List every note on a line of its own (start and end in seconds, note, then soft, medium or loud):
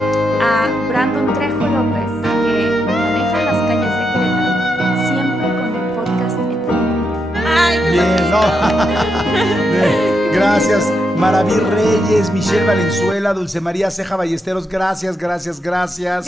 0.00 0.32 G#2 medium
0.00 1.25 G#2 medium
0.00 0.95 D#3 medium
0.00 1.25 D#3 medium
0.00 0.30 G#3 medium
0.00 0.31 C4 medium
0.00 1.25 C4 medium
0.00 0.31 D#4 medium
0.00 0.32 D#4 medium
0.00 0.32 G#4 medium
0.00 0.33 G#4 medium
0.00 1.25 G#4 medium
0.00 0.40 C5 medium
0.00 1.25 C5 medium
0.00 1.25 D#5 medium
0.31 0.63 G#3 medium
0.31 0.64 C4 medium
0.31 1.11 D#4 medium
0.31 0.63 D#4 medium
0.31 1.11 G#4 medium
0.31 0.63 G#4 medium
0.31 0.39 B4 medium
0.40 1.15 C5 medium
0.64 0.94 G#3 medium
0.64 0.95 C4 medium
0.64 0.95 D#4 medium
0.64 0.95 G#4 medium
0.95 1.27 G#2 medium
0.95 1.27 D#3 medium
0.95 1.27 G#3 medium
0.95 1.28 C4 medium
0.95 1.27 D#4 medium
0.95 1.27 G#4 loud
1.26 4.12 G2 medium
1.26 2.29 G3 medium
1.26 4.12 G3 medium
1.26 1.59 G3 medium
1.26 4.12 A#3 medium
1.26 1.59 A#3 medium
1.26 2.29 D#4 medium
1.26 1.60 D#4 medium
1.26 6.67 D#4 medium
1.26 2.30 G4 medium
1.26 1.59 A#4 medium
1.26 4.12 A#4 medium
1.26 2.30 A#4 loud
1.59 1.91 G2 medium
1.59 1.92 D#3 medium
1.59 1.92 G3 medium
1.59 1.92 A#3 loud
1.59 1.91 D#4 loud
1.59 1.90 A#4 loud
1.92 2.23 G3 medium
1.92 2.23 A#3 medium
1.92 2.24 D#4 medium
1.92 2.23 A#4 medium
2.24 2.87 G2 medium
2.24 3.51 D#3 medium
2.24 2.86 G3 medium
2.24 2.87 A#3 medium
2.24 2.89 D#4 medium
2.24 2.31 F4 medium
2.24 2.32 G4 medium
2.24 2.83 A#4 loud
2.24 2.88 A#4 medium
2.86 3.66 G3 medium
2.86 3.19 G3 medium
2.86 3.19 A#3 medium
2.86 3.66 D#4 medium
2.86 3.19 D#4 medium
2.86 3.67 G4 medium
2.86 3.18 A#4 medium
2.86 3.67 C5 medium
2.86 3.32 F5 loud
3.20 3.50 G3 medium
3.20 3.51 A#3 soft
3.20 3.51 D#4 medium
3.20 3.51 A#4 medium
3.34 3.41 A#4 medium
3.34 3.43 C5 medium
3.34 3.85 D#5 loud
3.51 3.83 G2 medium
3.51 3.83 D#3 medium
3.51 3.83 G3 medium
3.51 3.83 A#3 medium
3.51 3.82 D#4 medium
3.51 3.82 A#4 medium
3.83 4.14 G3 soft
3.83 4.15 A#3 soft
3.83 4.14 D#4 medium
3.83 4.15 A#4 medium
3.83 5.75 F#5 loud
4.13 6.67 B2 medium
4.13 4.46 B2 medium
4.13 4.46 D#3 medium
4.13 6.67 F#3 medium
4.13 4.47 F#3 medium
4.13 4.47 B3 medium
4.13 4.94 D#4 medium
4.13 4.46 D#4 medium
4.13 6.67 F#4 medium
4.13 4.94 F#4 medium
4.13 6.67 B4 medium
4.13 4.95 B4 medium
4.13 4.45 B4 loud
4.46 4.78 F#3 soft
4.46 4.79 B3 medium
4.46 4.79 D#4 medium
4.46 4.78 B4 medium
4.78 5.42 B2 medium
4.78 6.06 D#3 medium
4.78 5.40 F#3 loud
4.78 5.41 B3 loud
4.78 5.42 D#4 loud
4.78 5.43 B4 loud
5.41 5.74 F#3 medium
5.41 5.74 B3 medium
5.41 6.21 D#4 medium
5.41 5.74 D#4 medium
5.41 6.22 F#4 medium
5.41 6.22 B4 loud
5.41 5.72 B4 medium
5.74 6.05 F#3 medium
5.74 6.05 B3 medium
5.74 6.06 D#4 medium
5.74 6.06 B4 medium
5.74 6.04 F5 medium
6.05 6.38 B2 medium
6.05 6.38 D#3 medium
6.05 6.38 F#3 loud
6.05 6.37 B3 medium
6.05 6.37 D#4 medium
6.05 6.36 B4 medium
6.05 6.35 F#5 medium
6.37 6.70 F#3 soft
6.37 6.70 B3 medium
6.37 6.70 D#4 medium
6.37 6.70 B4 medium
6.37 6.67 B5 medium
6.67 9.22 D#2 medium
6.67 9.22 D#3 medium
6.67 7.02 D#3 medium
6.67 7.02 G3 medium
6.67 9.23 A#3 medium
6.67 7.03 A#3 loud
6.67 7.48 D#4 medium
6.67 7.02 D#4 loud
6.67 7.49 G4 medium
6.67 9.22 A#4 medium
6.67 7.49 A#4 loud
6.67 9.22 G5 medium
6.72 7.01 G4 loud
7.02 7.34 A#3 medium
7.02 7.35 D#4 medium
7.02 7.34 G4 medium
7.34 8.61 D#3 medium
7.34 7.97 G3 medium
7.34 7.97 A#3 medium
7.34 7.99 D#4 loud
7.34 7.99 G4 medium
7.34 7.99 A#4 loud
7.96 8.30 G3 medium
7.96 8.30 A#3 medium
7.96 8.77 D#4 medium
7.96 8.30 D#4 medium
7.96 8.77 G4 medium
7.96 8.28 G4 medium
7.96 8.77 C5 medium
7.96 8.42 F5 loud
8.30 8.61 A#3 soft
8.30 8.62 D#4 medium
8.30 8.61 G4 medium
8.42 8.94 D#5 loud
8.61 8.93 D#3 medium
8.61 8.94 G3 medium
8.61 8.94 A#3 medium
8.61 8.93 D#4 medium
8.61 8.94 G4 medium
8.93 9.25 A#3 soft
8.93 9.24 D#4 soft
8.93 9.54 G#4 loud
9.24 9.57 G#2 medium
9.24 11.47 G#2 medium
9.24 9.57 D#3 medium
9.24 9.57 G#3 medium
9.24 11.48 G#3 medium
9.24 9.57 C4 medium
9.24 11.47 C4 medium
9.24 9.57 D#4 medium
9.24 10.05 D#4 medium
9.24 13.13 D#4 medium
9.24 9.56 G#4 medium
9.24 10.05 G#4 medium
9.24 10.06 C5 medium
9.24 11.47 D#5 medium
9.54 9.88 D#4 medium
9.54 9.89 G#4 medium
9.54 9.90 A#4 medium
9.58 9.88 G#3 medium
9.58 9.89 C4 medium
9.88 10.53 G#2 medium
9.88 11.18 D#3 medium
9.88 10.51 G#3 medium
9.88 10.52 C4 medium
9.88 10.54 D#4 medium
9.88 10.54 G#4 medium
9.88 11.49 C5 loud
10.52 10.85 G#3 medium
10.52 10.85 C4 medium
10.52 11.32 D#4 medium
10.52 10.85 D#4 medium
10.52 11.33 G#4 medium
10.52 10.84 G#4 medium
10.52 10.60 B4 medium
10.61 11.37 C5 medium
10.85 11.17 G#3 medium
10.85 11.17 C4 medium
10.85 11.17 D#4 medium
10.85 11.17 G#4 medium
11.18 11.49 G#2 loud
11.18 11.50 D#3 medium
11.18 11.50 G#3 loud
11.18 11.50 C4 loud
11.18 11.50 D#4 medium
11.18 11.50 G#4 medium
11.48 13.13 G2 medium
11.48 13.13 A#2 medium
11.48 12.51 G3 loud
11.48 13.13 G3 medium
11.48 11.82 A#3 medium
11.48 12.51 D#4 medium
11.48 11.82 D#4 medium
11.48 12.52 G4 medium
11.48 11.81 A#4 medium
11.48 12.52 A#4 loud
11.48 13.13 A#5 medium
11.52 11.83 G3 medium
11.83 12.14 G2 medium
11.83 12.14 D#3 loud
11.83 12.14 G3 medium
11.83 12.14 A#3 loud
11.83 12.14 D#4 loud
11.83 12.13 A#4 loud
12.14 12.44 G3 medium
12.14 12.44 A#3 medium
12.14 12.45 D#4 medium
12.14 12.45 A#4 medium
12.45 13.08 G2 medium
12.45 13.13 D#3 medium
12.45 13.08 G3 medium
12.45 13.09 A#3 medium
12.45 13.10 D#4 medium
12.45 12.56 F4 medium
12.45 12.57 G4 medium
12.45 13.09 A#4 medium
12.45 13.06 A#4 medium
13.09 13.13 G3 medium
13.09 13.13 A#3 medium
13.09 13.13 D#4 medium
13.09 13.13 G4 medium
13.09 13.13 C5 medium